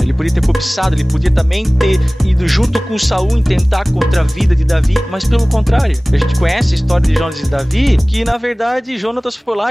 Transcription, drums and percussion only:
0.00 kick loud
0.00 closed hi-hat soft
0.00 shaker soft
0.28 shaker medium
0.43 closed hi-hat soft
0.43 shaker soft
0.55 cross-stick medium
0.55 closed hi-hat soft
0.55 shaker soft
0.83 shaker medium
0.98 closed hi-hat soft
0.98 shaker soft
1.10 closed hi-hat soft
1.10 shaker soft
1.26 closed hi-hat soft
1.38 kick loud
1.38 shaker medium
1.53 closed hi-hat soft
1.53 shaker soft
1.65 closed hi-hat soft
1.65 shaker soft
1.81 cross-stick medium
1.81 closed hi-hat soft
1.93 shaker medium
2.08 closed hi-hat soft
2.08 shaker soft
2.20 kick loud
2.20 closed hi-hat soft
2.20 shaker soft
2.48 shaker medium
2.63 closed hi-hat soft
2.63 shaker soft
2.75 cross-stick medium
2.75 closed hi-hat soft
2.75 shaker soft
3.03 kick medium
3.03 shaker medium
3.18 closed hi-hat soft
3.18 shaker soft
3.30 closed hi-hat medium
3.30 shaker soft
3.46 closed hi-hat soft
3.58 kick loud
3.58 shaker medium
3.73 closed hi-hat soft
3.73 shaker soft
3.86 closed hi-hat medium
3.86 shaker soft
4.01 kick medium
4.01 cross-stick medium
4.01 closed hi-hat soft
4.14 shaker medium
4.29 closed hi-hat soft
4.29 shaker soft
4.40 kick loud
4.40 closed hi-hat medium
4.40 shaker soft
4.69 shaker medium
4.84 closed hi-hat soft
4.84 shaker soft
4.96 cross-stick medium
4.96 closed hi-hat medium
4.96 shaker soft
5.24 shaker medium
5.39 closed hi-hat soft
5.39 shaker soft
5.51 closed hi-hat medium
5.51 shaker soft
5.67 closed hi-hat soft
5.78 kick medium
5.78 shaker medium
5.94 closed hi-hat soft
5.94 shaker soft
6.06 closed hi-hat medium
6.06 shaker soft
6.22 cross-stick medium
6.22 closed hi-hat soft
6.35 shaker medium
6.49 closed hi-hat soft
6.49 shaker soft
6.61 kick loud
6.61 closed hi-hat medium
6.61 shaker soft
6.76 closed hi-hat soft
6.89 shaker medium
7.04 closed hi-hat soft
7.04 shaker soft
7.16 cross-stick medium
7.16 closed hi-hat medium
7.16 shaker soft
7.32 closed hi-hat soft
7.43 kick medium
7.43 shaker medium
7.59 closed hi-hat soft
7.59 shaker soft
7.71 closed hi-hat medium
7.71 shaker soft
7.87 closed hi-hat soft
7.98 kick loud
7.98 shaker medium
8.14 closed hi-hat soft
8.14 shaker soft
8.26 closed hi-hat medium
8.26 shaker soft

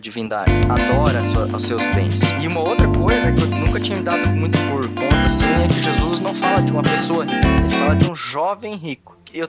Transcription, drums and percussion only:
0.47 kick loud
0.47 closed hi-hat medium
0.63 kick medium
0.77 kick medium
0.77 closed hi-hat medium
1.06 snare loud
1.06 closed hi-hat medium
1.34 kick medium
1.34 open hi-hat medium
1.64 closed hi-hat medium
1.92 closed hi-hat medium
2.09 snare soft
2.22 snare medium
2.22 closed hi-hat medium
2.50 closed hi-hat soft
2.79 kick loud
2.79 closed hi-hat medium
2.94 kick medium
3.08 kick medium
3.08 closed hi-hat soft
3.37 snare medium
3.37 closed hi-hat medium
3.66 kick medium
3.66 open hi-hat medium
3.95 closed hi-hat medium
4.24 closed hi-hat medium
4.53 snare medium
4.53 closed hi-hat medium
4.82 closed hi-hat soft
5.11 kick loud
5.11 closed hi-hat medium
5.26 kick medium
5.40 kick medium
5.40 closed hi-hat medium
5.69 snare medium
5.69 closed hi-hat medium
5.98 kick medium
5.98 open hi-hat medium
6.28 closed hi-hat medium
6.56 closed hi-hat medium
6.85 snare medium
6.85 closed hi-hat medium
7.01 snare soft
7.14 closed hi-hat medium
7.42 kick loud
7.42 closed hi-hat medium
7.58 kick medium
7.71 closed hi-hat medium
8.00 snare loud
8.00 closed hi-hat medium

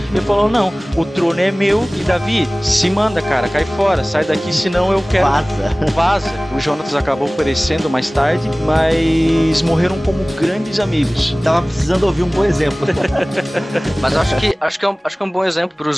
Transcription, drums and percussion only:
0.16 snare soft
0.16 ride medium
0.55 ride medium
0.79 snare soft
0.92 kick medium
0.92 ride medium
1.16 snare soft
1.30 ride medium
1.69 snare medium
1.69 open hi-hat medium
1.81 snare medium
1.81 open hi-hat medium
1.91 snare medium
1.91 open hi-hat medium
2.00 snare medium
2.00 open hi-hat soft
2.06 kick loud
2.06 ride medium
2.45 ride medium
2.68 kick medium
2.82 snare loud
2.82 open hi-hat medium
3.20 ride medium
3.45 snare soft
3.59 ride medium
3.81 ride soft
3.95 kick medium
3.95 ride medium
4.21 snare soft
4.34 snare loud
4.34 ride medium
4.57 ride soft
4.72 ride medium
4.96 snare soft
5.10 kick loud
5.10 ride medium
5.34 snare soft
5.50 ride medium
5.72 kick medium
5.87 snare loud
5.87 ride medium
6.25 snare soft
6.25 ride medium
6.63 ride medium
6.87 snare soft
7.00 kick medium
7.00 ride medium
7.26 snare soft
7.39 ride medium
7.78 snare loud
7.78 ride medium
8.01 snare soft
8.15 kick loud
8.15 ride medium
8.15 tambourine medium
8.38 tambourine soft
8.52 ride medium
8.76 kick loud
8.76 tambourine medium
8.76 low conga medium
8.90 snare loud
8.90 open hi-hat medium
8.90 tambourine medium
9.14 tambourine soft
9.29 ride medium
9.52 snare soft
9.52 tambourine medium
9.66 ride medium
9.66 tambourine medium
9.89 ride soft
9.89 tambourine soft
10.05 kick medium
10.05 ride medium
10.28 snare soft
10.28 tambourine medium
10.42 snare loud
10.42 ride medium
10.42 tambourine medium
10.65 ride soft
10.65 tambourine soft
10.80 ride medium
11.03 snare soft
11.03 tambourine medium
11.19 kick loud
11.19 ride medium
11.19 tambourine medium
11.41 snare soft
11.41 tambourine soft
11.57 ride medium
11.80 kick medium
11.80 tambourine medium
11.80 low conga medium
11.94 snare loud
11.94 ride medium
11.94 tambourine medium
12.17 tambourine soft
12.32 snare medium
12.32 ride medium
12.55 tambourine medium
12.71 ride medium
12.71 tambourine medium
12.94 snare soft
12.94 tambourine soft
13.08 kick medium
13.08 ride medium
13.31 snare soft
13.31 tambourine medium
13.45 ride medium
13.45 tambourine medium
13.70 tambourine soft
13.84 snare medium
13.84 open hi-hat medium
13.95 snare medium
13.95 open hi-hat medium
14.08 snare medium
14.08 open hi-hat medium
14.08 tambourine medium
14.14 snare medium
14.14 open hi-hat medium
14.21 kick loud
14.21 ride medium
14.21 tambourine medium
14.46 tambourine soft

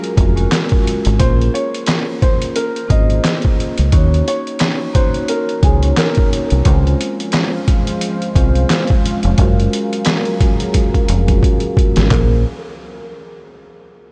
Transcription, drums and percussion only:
0.04 closed hi-hat soft
0.17 kick loud
0.17 closed hi-hat medium
0.37 closed hi-hat soft
0.52 snare loud
0.52 clap medium
0.52 closed hi-hat medium
0.69 kick medium
0.69 closed hi-hat soft
0.87 closed hi-hat medium
1.05 closed hi-hat medium
1.20 kick loud
1.20 closed hi-hat medium
1.41 closed hi-hat soft
1.55 closed hi-hat medium
1.74 closed hi-hat soft
1.86 snare loud
1.86 clap medium
1.86 closed hi-hat medium
2.22 kick loud
2.22 closed hi-hat medium
2.42 closed hi-hat medium
2.56 closed hi-hat loud
2.76 closed hi-hat soft
2.90 kick loud
2.90 closed hi-hat medium
3.10 closed hi-hat soft
3.24 snare loud
3.24 clap medium
3.24 closed hi-hat medium
3.42 kick medium
3.42 closed hi-hat soft
3.60 closed hi-hat medium
3.78 closed hi-hat medium
3.92 kick loud
3.92 closed hi-hat medium
4.14 closed hi-hat soft
4.28 closed hi-hat medium
4.47 closed hi-hat soft
4.59 snare loud
4.59 clap medium
4.59 closed hi-hat medium
4.95 kick loud
4.95 closed hi-hat medium
5.14 closed hi-hat medium
5.28 closed hi-hat loud
5.49 closed hi-hat soft
5.63 kick loud
5.63 closed hi-hat medium
5.83 closed hi-hat soft
5.97 snare loud
5.97 clap medium
5.97 closed hi-hat medium
6.15 kick medium
6.15 closed hi-hat soft
6.33 closed hi-hat medium
6.50 closed hi-hat medium
6.65 kick loud
6.65 closed hi-hat loud
6.87 closed hi-hat soft
7.01 closed hi-hat medium
7.20 closed hi-hat soft
7.32 snare loud
7.32 clap medium
7.32 closed hi-hat medium
7.68 kick loud
7.68 closed hi-hat medium
7.87 closed hi-hat medium
8.01 closed hi-hat loud
8.22 closed hi-hat soft
8.36 kick loud
8.36 closed hi-hat medium
8.55 closed hi-hat soft
8.70 snare loud
8.70 clap medium
8.70 closed hi-hat medium
8.87 kick medium
8.87 closed hi-hat soft
9.06 closed hi-hat medium
9.23 closed hi-hat medium
9.38 kick loud
9.38 closed hi-hat medium
9.60 closed hi-hat soft
9.73 closed hi-hat medium
9.93 closed hi-hat soft
10.05 snare loud
10.05 clap medium
10.05 closed hi-hat medium
10.25 closed hi-hat soft
10.40 kick loud
10.40 closed hi-hat medium
10.60 closed hi-hat medium
10.74 kick medium
10.74 closed hi-hat loud
10.94 kick medium
10.94 closed hi-hat soft
11.08 closed hi-hat medium
11.28 kick medium
11.28 closed hi-hat soft
11.43 kick medium
11.43 closed hi-hat medium
11.60 closed hi-hat soft
11.77 kick loud
11.77 closed hi-hat medium
11.96 snare loud
11.96 closed hi-hat medium
12.11 kick loud
12.11 clap medium
12.11 floor tom loud

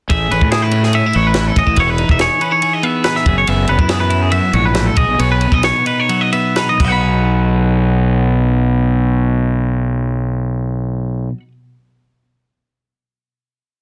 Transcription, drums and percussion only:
0.10 kick loud
0.10 ride medium
0.31 ride medium
0.41 kick medium
0.52 snare loud
0.52 ride medium
0.71 ride medium
0.83 snare soft
0.93 ride medium
1.13 ride medium
1.34 snare loud
1.34 ride medium
1.56 kick medium
1.56 ride medium
1.67 kick medium
1.76 kick medium
1.76 ride medium
1.98 ride medium
2.09 kick medium
2.19 snare loud
2.19 ride medium
2.41 ride medium
2.62 ride medium
2.83 ride medium
3.04 snare medium
3.04 ride medium
3.16 snare soft
3.26 kick medium
3.26 ride medium
3.47 ride medium
3.67 ride medium
3.79 kick medium
3.89 snare medium
3.89 ride medium
4.10 ride medium
4.31 ride medium
4.53 ride medium
4.75 snare medium
4.75 ride medium
4.96 kick medium
4.96 ride medium
5.19 ride medium
5.41 ride medium
5.52 kick medium
5.63 snare loud
5.63 ride medium
5.86 ride medium
6.09 ride medium
6.32 ride medium
6.56 snare medium
6.56 ride medium
6.80 kick loud
6.80 crash medium

